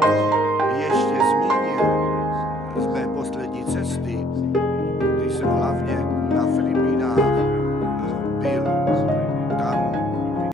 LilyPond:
<<
  \new Staff \with { instrumentName = "Felt piano" } { \time 4/4 \key c \phrygian \tempo 4 = 69 << { \tuplet 3/2 { c'''8 bes''8 g''8 aes''8 bes''8 c'''8 } aes''4. r8 | \key f \minor r4 aes'8 g'8 f'8 des'8 ees'8 g'8 | aes'4 r8 des''16 f''16 des''16 ees''8 f''16 aes''16 aes''8. | } \\ { \tuplet 3/2 { <c'' ees''>8 bes'8 g'8 aes'8 bes'8 c''8 } <aes' c'' ees''>4. r8 | r2 aes2 | f'2 r2 | } >> }
  \new Staff \with { instrumentName = "Felt piano" } { \clef bass \time 4/4 \key c \phrygian aes,4 <aes bes c'>4 ees,4 <aes bes c'>4 | \key f \minor <f,, f,>16 c16 f,16 c16 f,16 ees16 f,8 <f,, f,>8 f,16 c16 f,16 c16 f,16 c16 | des,16 aes,16 des16 aes16 f16 aes,16 des16 f16 <aes,, aes,>16 aes,16 des16 aes16 f16 aes,16 des16 f16 | }
>>